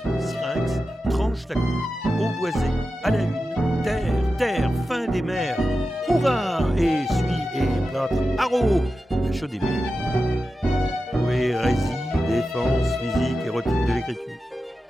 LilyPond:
<<
  \new Staff \with { instrumentName = "Violin section" } { \time 4/4 \key e \minor \tempo 4 = 119 e''2 r4 c'''8 b''8 | a''4 fis''4 e''4 fis''4 | g''2 r8 fis''8 dis''4 | fis''4 r8 g''8 fis''4. e''8~ |
e''4. r4. a''8 g''8~ | g''8 r8 fis''4 dis''8. g''8. fis''8 | e''2. a''8 g''8 | }
  \new Staff \with { instrumentName = "Upright piano" } { \clef bass \time 4/4 \key e \minor <b,, b, e g b g'>8 r8 <b,, b, e g b g'>8 r8 <b,, b, e g b g'>8 r8 <b,, b, e g b g'>8 r8 | <a,, a, e a c' a'>8 r8 <e,, e, e a c' a'>8 r8 <a,, a, e a c' a'>8 r8 <e,, e, e a c' a'>8 r32 gis,,32 a,,32 ais,,32 | <b,, b, e g b g'>8 r8 <b,, b, e g b g'>8 r8 <b,, b, dis fis b fis'>8 r8 <fis,, fis, dis fis b fis'>8 r8 | <b,, b, e fis b fis'>8 r8 <fis,, fis, e fis b fis'>8 r8 <b,, b, e fis b fis'>8 r8 <fis,, fis, e fis b fis'>8 r8 |
<fis, c fis a fis'>8 r8 <c, c fis a fis'>8 r8 <fis, c fis a fis'>8 r8 <c, c fis a fis'>8 r32 gis,,32 a,,32 ais,,32 | <b,, b, dis fis b fis'>8 r8 <fis,, fis, dis fis b fis'>8 r8 <b,, b, dis fis b fis'>8 r8 <fis,, fis, dis fis b fis'>8 r8 | <e, e g b g'>8 r8 <b,, b, e g b g'>8 r8 <e, e g b g'>8 r8 <b,, b, e g b g'>8 r8 | }
  \new Staff \with { instrumentName = "Upright bass" } { \clef bass \time 4/4 \key e \minor b,,16. r8 r32 b,,16. r8 r32 b,,16. r8 r32 b,,16. r8 r32 | a,,16. r8 r32 e,,16. r8 r32 a,,16. r8 r32 e,,16. r16 gis,,32 a,,32 ais,,32 | b,,16. r8 r32 b,,16. r8 r32 b,,16. r8 r32 fis,,16. r8 r32 | b,,16. r8 r32 fis,,16. r8 r32 b,,16. r8 r32 fis,,16. r8 r32 |
fis,,16. r8 r32 c,16. r8 r32 fis,,16. r8 r32 c,16. r16 gis,,32 a,,32 ais,,32 | b,,16. r8 r32 fis,,16. r8 r32 b,,16. r8 r32 fis,,16. r8 r32 | e,16. r8 r32 b,,16. r8 r32 e,16. r8 r32 b,,16. r8 r32 | }
>>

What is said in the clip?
syrinx, tranche la coupe, eau boisée, à la une, terre, terre, fin des mers, hurrah, et suis et plâtre, haro, la chaude des murs. Poérésie, défense physique, érotique de l'écriture.